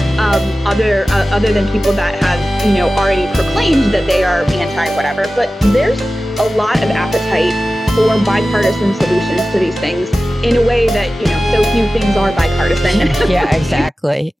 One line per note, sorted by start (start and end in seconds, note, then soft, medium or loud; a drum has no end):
0.00 0.94 C2 medium
0.00 0.13 C3 medium
0.00 0.81 E3 medium
0.00 1.05 E3 medium
0.00 0.14 G3 medium
0.00 5.58 G3 medium
0.00 0.14 C4 medium
0.00 1.05 C4 medium
0.00 0.13 E4 medium
0.00 0.12 G4 medium
0.00 0.33 G4 medium
0.00 1.05 G4 medium
0.00 0.70 C5 medium
0.00 0.31 E5 medium
0.00 0.81 E5 loud
0.13 0.32 C4 soft
0.13 0.33 E4 medium
0.13 0.32 G4 medium
0.32 0.69 G3 medium
0.32 0.70 C4 medium
0.32 0.71 E4 medium
0.32 0.71 G4 medium
0.32 1.08 E5 medium
0.32 ride medium
0.32 tambourine loud
0.70 1.08 G3 medium
0.70 1.09 C4 medium
0.70 1.09 E4 medium
0.70 1.09 G4 medium
0.70 1.08 C5 medium
0.70 ride medium
1.08 2.07 G1 loud
1.08 1.27 G2 medium
1.08 5.57 D3 medium
1.08 1.27 D3 loud
1.08 1.27 G3 loud
1.08 5.57 B3 medium
1.08 1.28 B3 loud
1.08 1.27 D4 loud
1.08 3.32 G4 medium
1.08 2.59 G4 medium
1.08 1.26 G4 medium
1.08 kick loud
1.08 ride medium
1.08 tambourine loud
1.27 1.45 G3 medium
1.27 1.45 B3 medium
1.27 1.47 D4 medium
1.27 1.46 G4 medium
1.46 1.83 G3 medium
1.46 1.83 B3 medium
1.46 1.84 D4 medium
1.46 1.85 G4 medium
1.46 2.96 B4 medium
1.46 ride medium
1.83 2.22 G3 medium
1.83 2.22 B3 medium
1.83 2.22 D4 medium
1.83 2.23 G4 medium
1.83 2.58 D5 medium
1.83 ride medium
1.83 tambourine loud
2.21 3.20 G1 loud
2.21 2.41 G2 medium
2.21 2.41 D3 medium
2.21 2.41 G3 medium
2.21 3.37 G3 loud
2.21 2.41 B3 medium
2.21 2.41 D4 loud
2.21 2.40 G4 medium
2.21 3.35 G5 loud
2.21 snare loud
2.21 ride medium
2.21 tambourine soft
2.42 2.59 G3 soft
2.42 2.60 B3 medium
2.42 2.60 D4 medium
2.42 2.60 G4 medium
2.59 2.96 G3 medium
2.59 2.97 B3 medium
2.59 2.98 D4 medium
2.59 2.99 G4 medium
2.59 4.10 D5 medium
2.59 ride medium
2.59 tambourine loud
2.97 3.35 G3 medium
2.97 3.35 B3 medium
2.97 3.36 D4 medium
2.97 3.36 G4 medium
2.97 3.71 B4 medium
2.97 ride medium
3.33 4.33 G1 loud
3.33 3.54 G2 medium
3.33 3.54 D3 medium
3.33 4.13 E3 medium
3.33 3.54 G3 medium
3.33 3.54 B3 medium
3.33 3.54 D4 medium
3.33 5.59 G4 loud
3.33 4.86 G4 medium
3.33 4.13 E5 loud
3.33 kick loud
3.33 ride medium
3.33 tambourine loud
3.37 3.53 G4 loud
3.54 3.72 G3 soft
3.54 3.72 B3 soft
3.54 3.73 D4 medium
3.54 3.73 G4 medium
3.54 tambourine soft
3.73 4.09 G3 medium
3.73 4.10 B3 medium
3.73 4.11 D4 medium
3.73 4.12 G4 medium
3.73 5.23 B4 medium
3.73 ride medium
3.73 tambourine soft
4.10 4.52 D3 medium
4.10 4.48 G3 medium
4.10 4.48 B3 medium
4.10 4.48 D4 medium
4.10 4.49 G4 medium
4.10 4.85 D5 medium
4.10 4.48 D5 medium
4.10 ride medium
4.10 tambourine medium
4.46 5.47 G1 medium
4.46 4.67 G2 medium
4.46 4.67 D3 medium
4.46 4.67 G3 medium
4.46 4.68 B3 medium
4.46 4.68 D4 medium
4.46 4.67 G4 medium
4.46 5.32 G5 loud
4.46 kick medium
4.46 snare loud
4.46 ride medium
4.46 tambourine soft
4.51 5.34 G3 medium
4.68 4.85 G3 medium
4.68 4.87 B3 medium
4.68 4.87 D4 medium
4.68 4.87 G4 medium
4.68 tambourine soft
4.86 5.23 G3 medium
4.86 5.24 B3 medium
4.86 5.25 D4 medium
4.86 5.25 G4 medium
4.86 5.62 D5 medium
4.86 ride medium
4.86 tambourine medium
5.06 tambourine soft
5.24 5.62 G3 medium
5.24 5.62 B3 medium
5.24 5.62 D4 medium
5.24 5.63 G4 medium
5.24 5.61 B4 medium
5.24 ride medium
5.24 tambourine soft
5.61 6.60 A1 loud
5.61 5.81 A2 medium
5.61 13.89 C3 medium
5.61 10.10 E3 medium
5.61 5.81 E3 loud
5.61 10.09 A3 medium
5.61 5.81 A3 medium
5.61 5.82 C4 loud
5.61 10.09 E4 medium
5.61 5.80 E4 loud
5.61 7.12 A4 medium
5.61 5.79 A4 loud
5.61 kick loud
5.61 ride medium
5.61 tambourine medium
5.80 5.98 A3 medium
5.80 6.00 C4 medium
5.80 6.00 E4 medium
5.80 5.99 A4 medium
5.98 6.36 A3 medium
5.98 6.37 C4 medium
5.98 6.38 E4 medium
5.98 6.38 A4 medium
5.98 7.50 C5 medium
5.98 ride medium
6.36 6.75 A3 medium
6.36 6.75 C4 medium
6.36 6.75 E4 medium
6.36 6.75 A4 medium
6.36 7.12 E5 medium
6.36 ride medium
6.36 tambourine medium
6.74 7.73 A1 medium
6.74 6.93 A2 medium
6.74 6.94 E3 medium
6.74 7.15 G3 medium
6.74 6.94 A3 medium
6.74 6.94 C4 medium
6.74 6.94 E4 medium
6.74 6.92 A4 medium
6.74 7.14 G5 loud
6.74 snare loud
6.74 ride medium
6.74 tambourine soft
6.94 7.11 A3 soft
6.94 7.12 C4 medium
6.94 7.13 E4 medium
6.94 7.12 A4 medium
7.12 7.49 A3 medium
7.12 7.92 A3 medium
7.12 7.50 C4 medium
7.12 7.51 E4 medium
7.12 7.51 A4 medium
7.12 8.62 E5 medium
7.12 7.88 A5 loud
7.12 ride medium
7.12 tambourine loud
7.50 7.87 A3 medium
7.50 7.88 C4 medium
7.50 7.88 E4 medium
7.50 7.88 A4 medium
7.50 ride medium
7.87 8.86 A1 loud
7.87 8.06 A2 medium
7.87 8.07 E3 medium
7.87 8.07 A3 medium
7.87 8.07 C4 medium
7.87 8.26 C4 loud
7.87 8.07 E4 medium
7.87 9.38 A4 medium
7.87 8.05 A4 medium
7.87 8.22 C6 loud
7.87 kick loud
7.87 ride medium
7.87 tambourine loud
8.07 8.25 A3 soft
8.07 8.26 C4 medium
8.07 8.26 E4 soft
8.07 8.25 A4 medium
8.23 8.63 A3 medium
8.23 8.97 B3 loud
8.23 8.95 B5 loud
8.23 ride medium
8.28 8.64 E4 medium
8.28 8.64 A4 medium
8.63 9.01 A3 medium
8.63 9.01 E4 medium
8.63 9.37 E5 medium
8.63 ride medium
8.63 tambourine medium
8.67 9.02 A4 medium
9.00 9.99 A1 medium
9.00 9.20 A2 medium
9.00 9.20 E3 medium
9.00 9.82 A3 medium
9.00 9.20 A3 medium
9.00 9.20 C4 medium
9.00 9.20 E4 medium
9.00 9.19 A4 medium
9.00 9.81 A5 loud
9.00 snare loud
9.00 ride medium
9.00 tambourine soft
9.20 9.38 A3 medium
9.20 9.39 C4 medium
9.20 9.39 E4 medium
9.20 9.38 A4 medium
9.38 9.74 A3 medium
9.38 9.75 C4 medium
9.38 9.76 E4 medium
9.38 10.13 E5 medium
9.38 ride medium
9.38 tambourine loud
9.42 9.76 A4 medium
9.75 10.13 A3 medium
9.75 10.13 C4 medium
9.75 10.14 E4 medium
9.75 10.14 A4 medium
9.75 10.14 C5 medium
9.75 ride medium
10.13 11.11 F1 loud
10.13 10.32 F3 medium
10.13 13.89 F3 medium
10.13 13.89 C4 medium
10.13 10.32 C4 loud
10.13 13.89 F4 medium
10.13 10.33 F4 loud
10.13 11.64 G#4 medium
10.13 10.32 G#4 medium
10.13 kick loud
10.13 ride medium
10.13 tambourine medium
10.33 10.51 C4 medium
10.33 10.52 F4 medium
10.33 10.51 G#4 medium
10.51 10.87 F3 medium
10.51 10.88 C4 medium
10.51 10.89 F4 medium
10.51 10.90 G#4 medium
10.51 12.00 C5 medium
10.51 ride medium
10.88 11.26 F3 medium
10.88 11.26 C4 medium
10.88 11.27 F4 medium
10.88 11.27 G#4 medium
10.88 11.62 F5 medium
10.88 ride medium
10.88 tambourine medium
11.25 12.24 F1 loud
11.25 11.45 F3 medium
11.25 11.97 G#3 loud
11.25 11.45 C4 medium
11.25 11.46 F4 medium
11.25 11.45 G#4 loud
11.25 11.97 G#5 loud
11.25 snare loud
11.25 ride medium
11.25 tambourine soft
11.46 11.64 C4 soft
11.46 11.65 F4 medium
11.46 11.64 G#4 medium
11.63 12.00 F3 medium
11.63 12.01 C4 medium
11.63 12.02 F4 medium
11.63 12.03 G#4 medium
11.63 13.13 F5 medium
11.63 ride medium
11.63 tambourine loud
11.99 12.38 F3 medium
11.99 12.36 G3 medium
11.99 12.38 C4 medium
11.99 12.75 C5 medium
11.99 12.35 G5 loud
11.99 ride medium
12.03 12.39 F4 medium
12.37 13.37 F1 loud
12.37 13.09 F3 loud
12.37 12.58 F3 medium
12.37 12.58 C4 medium
12.37 12.58 F4 medium
12.37 13.89 G#4 medium
12.37 12.56 G#4 medium
12.37 13.10 F5 loud
12.37 kick loud
12.37 ride medium
12.37 tambourine loud
12.57 12.76 C4 soft
12.57 12.76 F4 medium
12.57 12.76 G#4 medium
12.76 13.12 F3 medium
12.76 13.13 C4 medium
12.76 13.14 F4 medium
12.76 13.15 G#4 medium
12.76 13.89 C5 medium
12.76 ride medium
12.76 tambourine soft
12.96 tambourine soft
13.13 13.53 D3 medium
13.13 13.50 F3 medium
13.13 13.51 C4 medium
13.13 13.52 F4 medium
13.13 13.52 G#4 medium
13.13 13.54 D5 medium
13.13 13.89 F5 medium
13.13 ride medium
13.13 tambourine medium
13.34 tambourine soft
13.51 13.89 F1 medium
13.51 13.89 C3 medium
13.51 13.70 F3 medium
13.51 13.71 C4 medium
13.51 13.71 F4 medium
13.51 13.69 G#4 medium
13.51 13.89 C5 medium
13.51 kick medium
13.51 snare loud
13.51 ride loud
13.70 13.89 C4 soft
13.70 13.89 F4 medium
13.70 13.89 G#4 medium